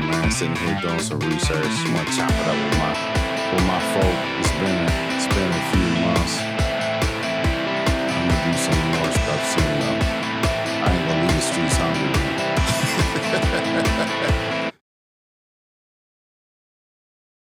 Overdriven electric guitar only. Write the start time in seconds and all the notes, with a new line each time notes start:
0.02 E3
0.23 A2
0.35 C3
0.56 A2
0.67 G2
0.78 G3
1.00 A2
1.11 A2
1.23 F3
1.45 D3
1.65 A2
1.77 E3
1.98 A2
2.08 C3
2.30 A2 E3 A3 C4 E4
2.51 A2 E3 A3 C4 E4
2.72 A2 E3 A3 C4 E4
2.93 A2 E3 A3 C4 E4
3.13 A2 E3 A3 C4 E4
3.36 A2 E3 A3 C4 E4
3.58 A2 E3 A3 C4 E4
3.79 A2 E3 A3 C4 E4
4.02 C3 E3 G3 C4 E4
4.23 C3 E3 G3 C4 E4
4.45 C3 E3 G3 C4 E4
4.66 C3 E3 G3 C4 E4
4.87 C3 E3 G3 C4 E4
5.09 C3 E3 G3 C4 E4
5.30 C3 E3 G3 C4 E4
5.52 C3 E3 G3 C4 E4
5.72 A2 E3 A3 C4 E4
5.93 A2 E3 A3 C4 E4
6.15 A2 E3 A3 C4 E4
6.37 A2 E3 A3 C4 E4
6.58 A2 E3 A3 C4 E4
6.79 A2 E3 A3 C4 E4
7.02 A2 E3 A3 C4 E4
7.22 A2 E3 A3 C4 E4
7.43 C3 E3 G3 C4 E4
7.66 C3 E3 G3 C4 E4
7.86 C3 E3 G3 C4 E4
8.09 C3 E3 G3 C4 E4
8.29 C3 E3 G3 C4 E4
8.51 C3 E3 G3 C4 E4
8.72 C3 E3 G3 C4 E4
8.93 C3 E3 G3 C4 E4
9.13 A2 E3 A3 C4 E4
9.36 A2 E3 A3 C4 E4
9.58 A2 E3 A3 C4 E4
9.79 A2 E3 A3 C4 E4
10.00 A2 E3 A3 C4 E4
10.21 A2 E3 A3 C4 E4
10.43 A2 E3 A3 C4 E4
10.64 A2 E3 A3 C4 E4
10.86 C3 E3 G3 C4 E4
11.08 C3 E3 G3 C4 E4
11.30 C3 E3 G3 C4 E4
11.51 C3 E3 G3 C4 E4
11.72 C3 E3 G3 C4 E4
11.93 C3 E3 G3 C4 E4
12.16 C3 E3 G3 C4 E4
12.36 C3 E3 G3 C4 E4
12.56 A2 E3 A3 C4 E4
12.79 A2 E3 A3 C4 E4
13.00 A2 E3 A3 C4 E4
13.23 A2 E3 A3 C4 E4
13.43 A2 E3 A3 C4 E4
13.63 A2 E3 A3 C4 E4
13.86 A2 E3 A3 C4 E4
14.08 A2 E3 A3 C4 E4
14.29 A2 E3 A3 C4 E4
14.50 A2 E3 A3 C4 E4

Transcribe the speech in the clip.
man. Sitting here doing some research. Just want to chop it up with my with my folk. It's been a it's been a few months. I'm gonna do some more stuff soon though. I ain't gonna leave the streets hungry, man.